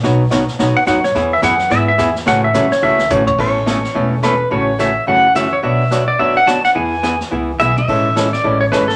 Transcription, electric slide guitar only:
X:1
M:4/4
L:1/8
Q:"Swing" 1/4=214
K:A
V:1 name="Electric slide guitar"
z4 z f f c- | c e f2 e e2 z | f e2 c e2 c c | z8 |
z8 | z8 | z8 | z8 |]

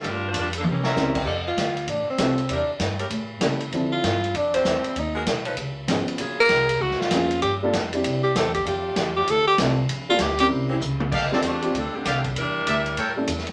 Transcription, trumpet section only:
X:1
M:4/4
L:1/8
Q:"Swing" 1/4=195
K:F
V:1 name="Trumpet section"
z4 z [Bc_de]3 | z8 | z8 | z8 |
z8 | z8 | z8 | z8 |
z8 | [GAdf] z4 z [GAdf] z | z2 [GBde] z [AB^cg] z3 |]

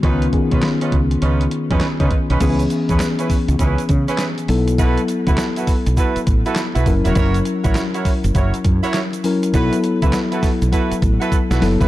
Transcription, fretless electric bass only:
X:1
M:4/4
L:1/16
Q:"Swing 16ths" 1/4=101
K:C#m
V:1 name="Fretless electric bass" clef=bass
C,,2 z B,,, z2 C,,2 C,,2 z ^E,, z C, z B,,, | C,,2 z E,, z3 C,, C,, z C, z3 B,,,2- | B,,,2 z C,, z3 B,,, z2 A,,, z2 B,,, F,,, E,,, | F,,,2 z A,,, z3 F,,, F,,, z F,, z4 z |
B,,, z2 C,, z3 B,,, z2 A,,, z2 B,,, F,,, G,,, |]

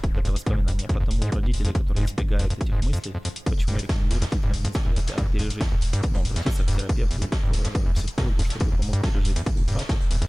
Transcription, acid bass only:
X:1
M:4/4
L:1/16
Q:1/4=140
K:none
V:1 name="Acid bass" clef=bass
z F,, F,, z _A,, z G,, z F,, F,, z A,, z G,, z F,, | F,, z _A,, z G,, z F,, F,, z A,, z F,, z F,, F,, z | E,, z G,, z F,, z E,, E,, z G,, z F,, z E,, E,, z | G,, z F,, z E,, E,, z G,, z F,, z E,, E,, z G,, z |
F,, z E,, E,, z G,, z F,, z E,, E,, z G,, z F,, z | E,, E,, z G,, z F,, z E,, E,, z G,, z F,, z E,, E,, |]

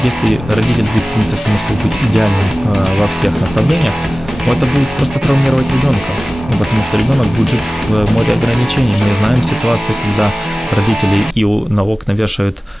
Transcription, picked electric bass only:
X:1
M:4/4
L:1/16
Q:1/4=127
K:Em
V:1 name="Picked electric bass" clef=bass
E,,,2 E,,,2 E,,, A,,, E,,, E,,, F,,,2 E,,, z A,,,2 E,,, E,,, | B,,, E,,, A,,,2 E,,, E,,,2 E,,, C,, E,,,2 E,,,2 E,,, E,,, D,, | E,,,2 E,,,2 E,,, A,,, E,,, E,,, F,,,2 E,,, z A,,,2 E,,, E,,, | B,,, E,,, A,,,2 E,,, E,,,2 E,,, C,, E,,,2 E,,,2 E,,, E,,, D,, |
E,,,2 E,,,2 E,,, A,,, E,,, E,,, F,,,2 E,,, z A,,,2 E,,, E,,, | z16 |]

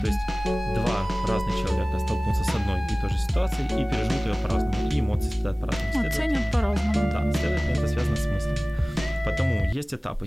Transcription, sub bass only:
X:1
M:4/4
L:1/8
Q:"Swing 16ths" 1/4=74
K:F#m
V:1 name="Sub bass" clef=bass
F,,,4 C,,3 A,,, | A,,,4 C,, A,,,3 | D,,4 A,,,3 =F,, |]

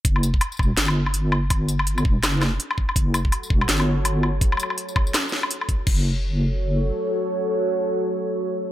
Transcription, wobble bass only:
X:1
M:4/4
L:1/8
Q:"Swing 16ths" 1/4=165
K:F#phr
V:1 name="Wobble bass" clef=bass
F,,,2 z E,,, G,,,4- | G,,,3 E,,, F,,,2 z2 | F,,,2 z E,,, G,,,4 | z8 |
F,,,6 z2 | z8 |]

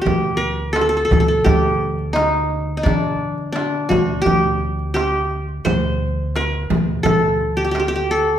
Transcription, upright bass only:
X:1
M:4/4
L:1/8
Q:1/4=86
K:none
V:1 name="Upright bass" clef=bass
D,,3 D,, D,,4 | D,3 D,, D,,4 | D,,3 D,, D,,4 |]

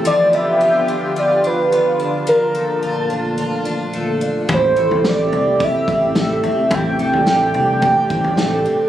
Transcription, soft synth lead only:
X:1
M:4/4
L:1/8
Q:1/4=108
K:Am
V:1 name="Soft synth lead"
d e3 d B2 z | _B3 z4 z | c2 d2 e2 e2 | g2 g4- g z |]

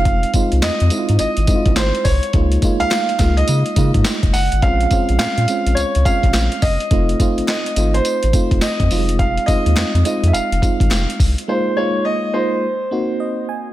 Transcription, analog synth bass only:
X:1
M:4/4
L:1/16
Q:"Swing 16ths" 1/4=105
K:Fphr
V:1 name="Analog synth bass" clef=bass
F,,,2 z C,, F,, F,, z A,, A,,, A,,, z B,,, A,,, z C,, z | D,,2 z D,, z2 D,,2 D, z D, A,, z F,,, G,,, A,,, | B,,,2 z B,,, B,, B,, z B,,, D,, D,, z B,,, B,,, z G,,, z | F,,,2 z A,,, z2 A,,,2 z =A,,, z F,,, z F,, F,,,2- |
F,,,2 z E,, F,, F,, z F,, F,,, F,,, z A,,, F,,, z C,, z | z16 |]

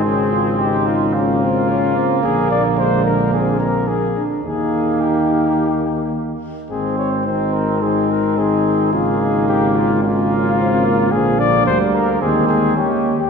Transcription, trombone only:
X:1
M:4/4
L:1/8
Q:1/4=109
K:Bbdor
V:1 name="Trombone" clef=bass
D,8 | =D,6- D, z | E,6- E, z | E,2 E,2 E,2 E,2 |
D,4 D,4 | =D,4 E,2 E, z |]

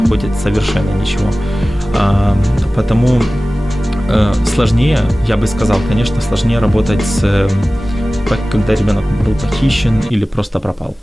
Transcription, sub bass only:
X:1
M:4/4
L:1/16
Q:"Swing 16ths" 1/4=95
K:Gm
V:1 name="Sub bass" clef=bass
G,,,3 G,,,8- G,,,3 B,,,2 | G,,,8- G,,,3 A,,,4- A,,, | G,,,3 G,,,12 z | G,,,3 G,,,12 z |]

